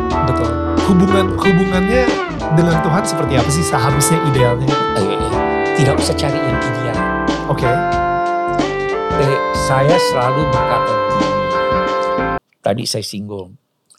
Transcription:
Already playing: tine electric piano B2 B3 C#4 E4 A4, tenor saxophone F#4
0.10 analog synth bass E2, tine electric piano E3 B3 D4 F#4 A4, tenor saxophone E4, kick, closed hi-hat
0.44 tenor saxophone D4, closed hi-hat
0.66 tine electric piano E3 B3 D4 F#4 B4
0.77 tenor saxophone F#4, snare, closed hi-hat
1.07 analog synth bass F#2, tine electric piano E3 B3 D4 F#4, tenor saxophone F#4, closed hi-hat
1.12 tine electric piano B4
1.29 kick
1.41 analog synth bass A1, tenor saxophone G4, closed hi-hat
1.64 snare
1.73 analog synth bass B1, kick, closed hi-hat
1.93 kick
2.07 analog synth bass A1, snare, closed hi-hat
2.28 analog synth bass A1, snare
2.38 tine electric piano A2 A3 D4 G4 B4, kick, closed hi-hat
2.43 tenor saxophone E4
2.60 analog synth bass C#2
2.71 analog synth bass D2, tine electric piano D3 D4 E4 G4 C5, kick, closed hi-hat
3.04 closed hi-hat
3.26 analog synth bass E2
3.37 tenor saxophone G4, snare, closed hi-hat
3.58 closed hi-hat
3.68 analog synth bass D2, tine electric piano D3 D4 E4 G4, closed hi-hat
3.73 tenor saxophone A4, tine electric piano C5
3.89 analog synth bass D2, tine electric piano D3 C4 D4 E4 G4, kick, closed hi-hat
4.02 closed hi-hat
4.24 analog synth bass C2, snare
4.34 analog synth bass C2, kick, closed hi-hat
4.39 tenor saxophone B4
4.67 analog synth bass D2, snare, closed hi-hat
4.72 tenor saxophone A4
4.88 analog synth bass D2
5.00 tine electric piano D3 D4 E4 G4 A4, closed hi-hat
5.05 tenor saxophone A4
5.20 analog synth bass C#2, kick
5.30 analog synth bass D2, tine electric piano D3 D4 E4, tenor saxophone F#4, kick, closed hi-hat
5.34 tine electric piano F#4 B4, tenor saxophone G4
5.41 tine electric piano G4
5.65 closed hi-hat
5.87 analog synth bass E2
5.95 tenor saxophone D#4, snare, closed hi-hat
6.01 tenor saxophone E4
6.29 analog synth bass D2, tine electric piano D3 D4 E4, closed hi-hat
6.33 tine electric piano G4 C5
6.50 analog synth bass D2, tine electric piano D3 D4 E4 G4 C5, kick
6.62 closed hi-hat
6.84 analog synth bass B1
6.94 analog synth bass B1, tine electric piano D3 D4 E4 G4, kick, closed hi-hat
6.98 tine electric piano C5
7.28 analog synth bass A1, snare, closed hi-hat
7.59 analog synth bass G1, tine electric piano G3 D4 F4 A4, kick, closed hi-hat
7.63 tenor saxophone F4, tine electric piano C5
7.92 kick, closed hi-hat
8.26 closed hi-hat
8.48 analog synth bass G1
8.59 snare, closed hi-hat
8.63 tenor saxophone G4
8.80 closed hi-hat
8.89 analog synth bass A1, tine electric piano G3 D4 F4, closed hi-hat
8.93 tine electric piano A4 D5, tenor saxophone A4
9.10 analog synth bass A1, tine electric piano G3 D4 F4 A4 C5, kick, snare, closed hi-hat
9.22 closed hi-hat
9.27 tenor saxophone C5
9.45 analog synth bass G1
9.54 analog synth bass G1, kick, closed hi-hat
9.89 analog synth bass F1, snare, closed hi-hat
9.93 tenor saxophone B4
10.10 analog synth bass F1
10.22 tine electric piano G3 D4 F4 A4 C5, tenor saxophone C5, closed hi-hat
10.41 analog synth bass F#1, kick
10.53 analog synth bass G1, tine electric piano G3 D4 F4 A4 B4, kick, closed hi-hat
10.63 tine electric piano C5
10.87 closed hi-hat
11.08 analog synth bass G1
11.20 snare, closed hi-hat
11.51 analog synth bass B1, tine electric piano G3 D4 F4 A4, closed hi-hat
11.55 tine electric piano C5
11.72 analog synth bass B1, tine electric piano G3 D4 F4 A4 D5, kick
11.86 snare
12.06 analog synth bass A1
12.18 analog synth bass A1, tine electric piano G3 D4 F4 A4 C5, high tom

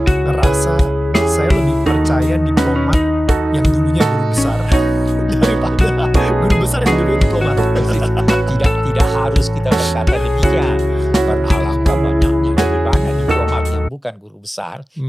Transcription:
Already playing: grand piano C#3 C#4 E4 G#4, lead electric guitar E4
0.07 picked electric bass C#2, lead electric guitar F#4, kick, closed hi-hat
0.42 picked electric bass C#2, grand piano C#4 E4 B4, lead electric guitar G#4, kick, closed hi-hat
0.79 kick, closed hi-hat
1.14 picked electric bass E2, grand piano C#4 E4 G4, lead electric guitar G#4, snare, closed hi-hat
1.21 grand piano G#4
1.50 picked electric bass C#2, lead electric guitar E4, kick, open hi-hat
1.86 picked electric bass D#2, grand piano D#3 D#4 F#4 A4, lead electric guitar D#4, closed hi-hat
2.04 snare
2.22 closed hi-hat
2.56 lead electric guitar C#4, grand piano D#4 F#4 B4, snare, closed hi-hat
2.76 lead electric guitar C#4
2.93 lead electric guitar D#4, kick, closed hi-hat
3.28 grand piano D#4 F#4 A4, kick, closed hi-hat
3.65 picked electric bass D#2, kick, closed hi-hat
4.00 picked electric bass A2, grand piano D#4 F#4 A4, snare, closed hi-hat
4.36 picked electric bass A1, lead electric guitar C#4, open hi-hat
4.71 picked electric bass B1, grand piano B2 B3 C#4 D#4 F#4 C#5, lead electric guitar D#4, kick, closed hi-hat
5.08 closed hi-hat
5.42 grand piano B3 C#4 D#4 F#4 C#5, snare, closed hi-hat
5.79 picked electric bass B1, lead electric guitar F#4, kick, closed hi-hat
6.14 picked electric bass B1, grand piano A3 B3 C#4 D#4 F#4, lead electric guitar G#4, kick, closed hi-hat
6.50 lead electric guitar G#4, kick, closed hi-hat
6.86 picked electric bass C#2, grand piano B3 C#4 D4 F#4 C#5, lead electric guitar G#4, snare, closed hi-hat
6.92 grand piano D#4
7.21 picked electric bass G#1, kick, open hi-hat
7.41 lead electric guitar F#4
7.57 picked electric bass A1, grand piano A2 C#4 F#4 A4, closed hi-hat
7.75 snare
7.93 closed hi-hat
8.28 grand piano C#4 F#4 B4, lead electric guitar F#4, snare, closed hi-hat
8.64 lead electric guitar A4, kick, closed hi-hat
8.99 grand piano C#4 F#4 A4, kick, closed hi-hat
9.36 picked electric bass A1, kick, closed hi-hat
9.71 picked electric bass E2, grand piano C#4 F#4 A4, snare, closed hi-hat
10.07 picked electric bass B1, lead electric guitar G#4, kick, open hi-hat
10.42 picked electric bass C#2, tonewheel organ C#3 E3 G#3 E4 G#4, grand piano C#3 C#4 E4 G#4, lead electric guitar F#4, kick, closed hi-hat
10.61 snare
10.79 closed hi-hat
11.14 grand piano C#4 E4 F#4, snare, closed hi-hat
11.50 picked electric bass C#2, lead electric guitar E4, kick, closed hi-hat
11.85 picked electric bass C#2, grand piano C#4 E4 G#4, kick, closed hi-hat
12.22 kick, closed hi-hat
12.57 picked electric bass E2, grand piano C#4 E4 F#4, lead electric guitar G#4, snare, closed hi-hat
12.93 picked electric bass C#2, kick, open hi-hat
13.28 picked electric bass D#2, tonewheel organ A2 D#3 F#3 D#4 F#4, grand piano D#3 D#4 F#4 A4, lead electric guitar A4, closed hi-hat
13.47 snare
13.65 closed hi-hat

